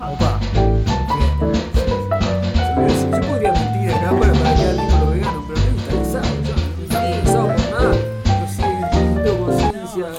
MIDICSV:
0, 0, Header, 1, 5, 480
1, 0, Start_track
1, 0, Key_signature, 1, "major"
1, 0, Tempo, 335570
1, 758, Time_signature, 4, 2, 24, 8
1, 6514, Key_signature, 0, "major"
1, 13882, End_track
2, 0, Start_track
2, 0, Title_t, "Grand piano"
2, 0, Program_c, 0, 0
2, 0, Note_on_c, 0, 78, 89
2, 256, Note_off_c, 0, 78, 0
2, 784, Note_on_c, 0, 52, 61
2, 788, Note_on_c, 0, 62, 53
2, 791, Note_on_c, 0, 57, 56
2, 800, Note_on_c, 0, 67, 65
2, 813, Note_on_c, 0, 79, 80
2, 1044, Note_off_c, 0, 52, 0
2, 1046, Note_off_c, 0, 62, 0
2, 1047, Note_off_c, 0, 57, 0
2, 1051, Note_off_c, 0, 67, 0
2, 1234, Note_off_c, 0, 79, 0
2, 1289, Note_on_c, 0, 81, 84
2, 1558, Note_off_c, 0, 81, 0
2, 1577, Note_on_c, 0, 83, 94
2, 2021, Note_on_c, 0, 52, 70
2, 2021, Note_on_c, 0, 57, 61
2, 2026, Note_on_c, 0, 62, 63
2, 2034, Note_on_c, 0, 64, 73
2, 2171, Note_off_c, 0, 83, 0
2, 2180, Note_off_c, 0, 52, 0
2, 2180, Note_off_c, 0, 57, 0
2, 2183, Note_off_c, 0, 62, 0
2, 2186, Note_off_c, 0, 64, 0
2, 2526, Note_on_c, 0, 72, 76
2, 2685, Note_off_c, 0, 72, 0
2, 2735, Note_on_c, 0, 71, 71
2, 3000, Note_off_c, 0, 71, 0
2, 3023, Note_on_c, 0, 76, 96
2, 3174, Note_off_c, 0, 76, 0
2, 3227, Note_on_c, 0, 74, 70
2, 3640, Note_off_c, 0, 74, 0
2, 3697, Note_on_c, 0, 78, 95
2, 3955, Note_on_c, 0, 50, 73
2, 3956, Note_on_c, 0, 60, 72
2, 3958, Note_on_c, 0, 67, 69
2, 3970, Note_on_c, 0, 64, 82
2, 4115, Note_off_c, 0, 78, 0
2, 4473, Note_on_c, 0, 76, 91
2, 4568, Note_off_c, 0, 50, 0
2, 4568, Note_off_c, 0, 60, 0
2, 4569, Note_off_c, 0, 67, 0
2, 4575, Note_off_c, 0, 64, 0
2, 4600, Note_on_c, 0, 73, 54
2, 4618, Note_off_c, 0, 76, 0
2, 4628, Note_off_c, 0, 73, 0
2, 4672, Note_on_c, 0, 74, 73
2, 4929, Note_off_c, 0, 74, 0
2, 4932, Note_on_c, 0, 79, 104
2, 5087, Note_off_c, 0, 79, 0
2, 5144, Note_on_c, 0, 78, 73
2, 5558, Note_off_c, 0, 78, 0
2, 5617, Note_on_c, 0, 81, 96
2, 5870, Note_on_c, 0, 59, 63
2, 5874, Note_on_c, 0, 66, 75
2, 5878, Note_on_c, 0, 64, 67
2, 5878, Note_on_c, 0, 67, 81
2, 6034, Note_off_c, 0, 81, 0
2, 6366, Note_on_c, 0, 79, 94
2, 6485, Note_off_c, 0, 59, 0
2, 6487, Note_off_c, 0, 66, 0
2, 6489, Note_off_c, 0, 64, 0
2, 6489, Note_off_c, 0, 67, 0
2, 6523, Note_off_c, 0, 79, 0
2, 6525, Note_on_c, 0, 52, 52
2, 6532, Note_on_c, 0, 67, 57
2, 6533, Note_on_c, 0, 57, 50
2, 6536, Note_on_c, 0, 62, 49
2, 6569, Note_on_c, 0, 76, 58
2, 6836, Note_off_c, 0, 76, 0
2, 6841, Note_on_c, 0, 81, 95
2, 7001, Note_off_c, 0, 81, 0
2, 7051, Note_on_c, 0, 79, 68
2, 7471, Note_off_c, 0, 79, 0
2, 7524, Note_on_c, 0, 83, 79
2, 7854, Note_off_c, 0, 52, 0
2, 7857, Note_off_c, 0, 67, 0
2, 7858, Note_off_c, 0, 57, 0
2, 7859, Note_off_c, 0, 62, 0
2, 7948, Note_off_c, 0, 83, 0
2, 8454, Note_on_c, 0, 52, 53
2, 8460, Note_on_c, 0, 62, 52
2, 8461, Note_on_c, 0, 57, 47
2, 8466, Note_on_c, 0, 66, 63
2, 9405, Note_off_c, 0, 52, 0
2, 9408, Note_off_c, 0, 57, 0
2, 9408, Note_off_c, 0, 62, 0
2, 9411, Note_off_c, 0, 66, 0
2, 9934, Note_on_c, 0, 77, 86
2, 10354, Note_off_c, 0, 77, 0
2, 10372, Note_on_c, 0, 52, 60
2, 10379, Note_on_c, 0, 67, 73
2, 10384, Note_on_c, 0, 62, 58
2, 10385, Note_on_c, 0, 57, 59
2, 10415, Note_on_c, 0, 79, 93
2, 10637, Note_off_c, 0, 52, 0
2, 10641, Note_off_c, 0, 67, 0
2, 10643, Note_off_c, 0, 62, 0
2, 10644, Note_off_c, 0, 57, 0
2, 10645, Note_on_c, 0, 75, 62
2, 10665, Note_off_c, 0, 75, 0
2, 10681, Note_off_c, 0, 79, 0
2, 10717, Note_on_c, 0, 76, 84
2, 10861, Note_off_c, 0, 76, 0
2, 10899, Note_on_c, 0, 74, 68
2, 11149, Note_on_c, 0, 57, 55
2, 11153, Note_on_c, 0, 52, 65
2, 11158, Note_on_c, 0, 62, 58
2, 11159, Note_on_c, 0, 67, 74
2, 11163, Note_off_c, 0, 74, 0
2, 11186, Note_on_c, 0, 72, 86
2, 11304, Note_off_c, 0, 57, 0
2, 11306, Note_off_c, 0, 52, 0
2, 11308, Note_off_c, 0, 62, 0
2, 11309, Note_off_c, 0, 67, 0
2, 11776, Note_off_c, 0, 72, 0
2, 11857, Note_on_c, 0, 79, 87
2, 12276, Note_off_c, 0, 79, 0
2, 12337, Note_on_c, 0, 80, 89
2, 12602, Note_off_c, 0, 80, 0
2, 12622, Note_on_c, 0, 77, 80
2, 12773, Note_off_c, 0, 77, 0
2, 12776, Note_on_c, 0, 53, 60
2, 12777, Note_on_c, 0, 58, 53
2, 12782, Note_on_c, 0, 67, 63
2, 12783, Note_on_c, 0, 63, 52
2, 12816, Note_on_c, 0, 75, 66
2, 13039, Note_off_c, 0, 53, 0
2, 13040, Note_off_c, 0, 58, 0
2, 13042, Note_off_c, 0, 67, 0
2, 13043, Note_off_c, 0, 63, 0
2, 13081, Note_off_c, 0, 75, 0
2, 13104, Note_on_c, 0, 74, 83
2, 13541, Note_on_c, 0, 55, 62
2, 13543, Note_on_c, 0, 50, 69
2, 13550, Note_on_c, 0, 60, 61
2, 13553, Note_on_c, 0, 65, 77
2, 13694, Note_off_c, 0, 74, 0
2, 13700, Note_off_c, 0, 50, 0
2, 13700, Note_off_c, 0, 55, 0
2, 13704, Note_off_c, 0, 60, 0
2, 13706, Note_off_c, 0, 65, 0
2, 13771, Note_on_c, 0, 80, 85
2, 13882, Note_off_c, 0, 80, 0
2, 13882, End_track
3, 0, Start_track
3, 0, Title_t, "Upright bass"
3, 0, Program_c, 1, 32
3, 0, Note_on_c, 1, 35, 79
3, 260, Note_off_c, 1, 35, 0
3, 269, Note_on_c, 1, 31, 84
3, 739, Note_off_c, 1, 31, 0
3, 753, Note_on_c, 1, 33, 83
3, 1221, Note_off_c, 1, 33, 0
3, 1230, Note_on_c, 1, 36, 92
3, 1515, Note_off_c, 1, 36, 0
3, 1711, Note_on_c, 1, 38, 78
3, 2180, Note_off_c, 1, 38, 0
3, 2197, Note_on_c, 1, 40, 80
3, 2662, Note_off_c, 1, 40, 0
3, 2674, Note_on_c, 1, 43, 84
3, 3140, Note_off_c, 1, 43, 0
3, 3155, Note_on_c, 1, 42, 94
3, 3621, Note_off_c, 1, 42, 0
3, 3634, Note_on_c, 1, 40, 85
3, 4100, Note_off_c, 1, 40, 0
3, 4121, Note_on_c, 1, 42, 85
3, 4584, Note_off_c, 1, 42, 0
3, 4605, Note_on_c, 1, 43, 88
3, 4882, Note_off_c, 1, 43, 0
3, 5079, Note_on_c, 1, 45, 94
3, 5542, Note_off_c, 1, 45, 0
3, 5564, Note_on_c, 1, 42, 83
3, 6025, Note_off_c, 1, 42, 0
3, 6039, Note_on_c, 1, 38, 90
3, 6502, Note_off_c, 1, 38, 0
3, 6517, Note_on_c, 1, 36, 77
3, 6977, Note_off_c, 1, 36, 0
3, 6986, Note_on_c, 1, 38, 82
3, 7456, Note_off_c, 1, 38, 0
3, 7477, Note_on_c, 1, 35, 74
3, 7941, Note_off_c, 1, 35, 0
3, 7953, Note_on_c, 1, 31, 80
3, 8236, Note_off_c, 1, 31, 0
3, 8432, Note_on_c, 1, 35, 85
3, 8899, Note_off_c, 1, 35, 0
3, 8913, Note_on_c, 1, 38, 91
3, 9380, Note_off_c, 1, 38, 0
3, 9387, Note_on_c, 1, 40, 80
3, 9857, Note_off_c, 1, 40, 0
3, 9873, Note_on_c, 1, 41, 87
3, 10341, Note_off_c, 1, 41, 0
3, 10355, Note_on_c, 1, 48, 83
3, 10821, Note_off_c, 1, 48, 0
3, 10842, Note_on_c, 1, 47, 91
3, 11305, Note_off_c, 1, 47, 0
3, 11324, Note_on_c, 1, 45, 79
3, 11787, Note_off_c, 1, 45, 0
3, 11806, Note_on_c, 1, 43, 79
3, 12267, Note_off_c, 1, 43, 0
3, 12284, Note_on_c, 1, 41, 80
3, 12746, Note_off_c, 1, 41, 0
3, 12760, Note_on_c, 1, 39, 92
3, 13224, Note_off_c, 1, 39, 0
3, 13234, Note_on_c, 1, 34, 74
3, 13701, Note_off_c, 1, 34, 0
3, 13718, Note_on_c, 1, 38, 80
3, 13882, Note_off_c, 1, 38, 0
3, 13882, End_track
4, 0, Start_track
4, 0, Title_t, "Muted upright bass strokes"
4, 1537, Note_on_c, 9, 29, 36
4, 1680, Note_off_c, 9, 29, 0
4, 4908, Note_on_c, 9, 29, 43
4, 5051, Note_off_c, 9, 29, 0
4, 8263, Note_on_c, 9, 29, 34
4, 8406, Note_off_c, 9, 29, 0
4, 13882, End_track
5, 0, Start_track
5, 0, Title_t, "Drums"
5, 277, Note_on_c, 9, 44, 51
5, 284, Note_on_c, 9, 38, 65
5, 420, Note_off_c, 9, 44, 0
5, 427, Note_off_c, 9, 38, 0
5, 586, Note_on_c, 9, 38, 41
5, 729, Note_off_c, 9, 38, 0
5, 764, Note_on_c, 9, 25, 44
5, 764, Note_on_c, 9, 38, 43
5, 907, Note_off_c, 9, 38, 0
5, 1233, Note_on_c, 9, 44, 61
5, 1240, Note_on_c, 9, 38, 60
5, 1376, Note_off_c, 9, 44, 0
5, 1383, Note_off_c, 9, 38, 0
5, 1538, Note_on_c, 9, 38, 42
5, 1681, Note_off_c, 9, 38, 0
5, 1713, Note_off_c, 9, 25, 0
5, 1713, Note_on_c, 9, 25, 52
5, 1713, Note_on_c, 9, 38, 46
5, 1856, Note_off_c, 9, 38, 0
5, 2192, Note_on_c, 9, 44, 61
5, 2199, Note_on_c, 9, 38, 64
5, 2335, Note_off_c, 9, 44, 0
5, 2342, Note_off_c, 9, 38, 0
5, 2494, Note_on_c, 9, 36, 62
5, 2496, Note_on_c, 9, 38, 39
5, 2637, Note_off_c, 9, 36, 0
5, 2639, Note_off_c, 9, 38, 0
5, 2670, Note_off_c, 9, 25, 0
5, 2670, Note_on_c, 9, 25, 46
5, 2670, Note_on_c, 9, 38, 43
5, 2813, Note_off_c, 9, 38, 0
5, 3152, Note_on_c, 9, 44, 51
5, 3159, Note_on_c, 9, 38, 64
5, 3295, Note_off_c, 9, 44, 0
5, 3302, Note_off_c, 9, 38, 0
5, 3464, Note_on_c, 9, 38, 43
5, 3607, Note_off_c, 9, 38, 0
5, 3634, Note_off_c, 9, 25, 0
5, 3634, Note_on_c, 9, 25, 48
5, 3634, Note_on_c, 9, 38, 48
5, 3777, Note_off_c, 9, 38, 0
5, 4117, Note_on_c, 9, 44, 65
5, 4124, Note_on_c, 9, 38, 64
5, 4260, Note_off_c, 9, 44, 0
5, 4267, Note_off_c, 9, 38, 0
5, 4603, Note_off_c, 9, 25, 0
5, 4603, Note_on_c, 9, 25, 42
5, 4603, Note_on_c, 9, 38, 46
5, 4746, Note_off_c, 9, 38, 0
5, 5067, Note_on_c, 9, 44, 59
5, 5074, Note_on_c, 9, 38, 66
5, 5210, Note_off_c, 9, 44, 0
5, 5217, Note_off_c, 9, 38, 0
5, 5557, Note_off_c, 9, 25, 0
5, 5557, Note_on_c, 9, 25, 54
5, 5557, Note_on_c, 9, 38, 47
5, 5700, Note_off_c, 9, 38, 0
5, 6025, Note_on_c, 9, 44, 63
5, 6168, Note_off_c, 9, 44, 0
5, 6195, Note_on_c, 9, 38, 62
5, 6338, Note_off_c, 9, 38, 0
5, 6355, Note_on_c, 9, 38, 86
5, 6498, Note_off_c, 9, 38, 0
5, 6514, Note_on_c, 9, 36, 65
5, 6519, Note_off_c, 9, 25, 0
5, 6519, Note_on_c, 9, 25, 47
5, 6519, Note_on_c, 9, 38, 39
5, 6519, Note_on_c, 9, 49, 68
5, 6657, Note_off_c, 9, 36, 0
5, 6662, Note_off_c, 9, 38, 0
5, 6662, Note_off_c, 9, 49, 0
5, 6988, Note_on_c, 9, 44, 51
5, 6995, Note_on_c, 9, 38, 58
5, 7131, Note_off_c, 9, 44, 0
5, 7138, Note_off_c, 9, 38, 0
5, 7471, Note_off_c, 9, 25, 0
5, 7471, Note_on_c, 9, 25, 39
5, 7471, Note_on_c, 9, 38, 42
5, 7614, Note_off_c, 9, 38, 0
5, 7939, Note_on_c, 9, 44, 51
5, 7946, Note_on_c, 9, 38, 60
5, 8082, Note_off_c, 9, 44, 0
5, 8089, Note_off_c, 9, 38, 0
5, 8254, Note_on_c, 9, 38, 37
5, 8397, Note_off_c, 9, 38, 0
5, 8426, Note_off_c, 9, 25, 0
5, 8426, Note_on_c, 9, 25, 50
5, 8426, Note_on_c, 9, 38, 39
5, 8569, Note_off_c, 9, 38, 0
5, 8902, Note_on_c, 9, 44, 60
5, 8909, Note_on_c, 9, 38, 62
5, 9045, Note_off_c, 9, 44, 0
5, 9052, Note_off_c, 9, 38, 0
5, 9211, Note_on_c, 9, 38, 40
5, 9354, Note_off_c, 9, 38, 0
5, 9382, Note_off_c, 9, 25, 0
5, 9382, Note_on_c, 9, 25, 54
5, 9382, Note_on_c, 9, 38, 43
5, 9525, Note_off_c, 9, 38, 0
5, 9866, Note_on_c, 9, 44, 51
5, 9873, Note_on_c, 9, 38, 66
5, 10009, Note_off_c, 9, 44, 0
5, 10017, Note_off_c, 9, 38, 0
5, 10173, Note_on_c, 9, 38, 41
5, 10316, Note_off_c, 9, 38, 0
5, 10356, Note_off_c, 9, 25, 0
5, 10356, Note_on_c, 9, 25, 41
5, 10356, Note_on_c, 9, 38, 41
5, 10499, Note_off_c, 9, 38, 0
5, 10825, Note_on_c, 9, 44, 56
5, 10832, Note_on_c, 9, 38, 62
5, 10968, Note_off_c, 9, 44, 0
5, 10975, Note_off_c, 9, 38, 0
5, 11139, Note_on_c, 9, 36, 45
5, 11139, Note_on_c, 9, 38, 38
5, 11282, Note_off_c, 9, 36, 0
5, 11282, Note_off_c, 9, 38, 0
5, 11321, Note_off_c, 9, 25, 0
5, 11321, Note_on_c, 9, 25, 44
5, 11321, Note_on_c, 9, 38, 41
5, 11464, Note_off_c, 9, 38, 0
5, 11793, Note_on_c, 9, 44, 60
5, 11800, Note_on_c, 9, 38, 64
5, 11936, Note_off_c, 9, 44, 0
5, 11943, Note_off_c, 9, 38, 0
5, 12281, Note_off_c, 9, 25, 0
5, 12281, Note_on_c, 9, 25, 48
5, 12281, Note_on_c, 9, 38, 45
5, 12424, Note_off_c, 9, 38, 0
5, 12746, Note_on_c, 9, 44, 57
5, 12754, Note_on_c, 9, 38, 66
5, 12889, Note_off_c, 9, 44, 0
5, 12897, Note_off_c, 9, 38, 0
5, 13236, Note_off_c, 9, 25, 0
5, 13236, Note_on_c, 9, 25, 45
5, 13236, Note_on_c, 9, 38, 46
5, 13379, Note_off_c, 9, 38, 0
5, 13698, Note_on_c, 9, 44, 51
5, 13705, Note_on_c, 9, 38, 65
5, 13841, Note_off_c, 9, 44, 0
5, 13848, Note_off_c, 9, 38, 0
5, 13882, Note_off_c, 9, 25, 0
5, 13882, End_track
0, 0, End_of_file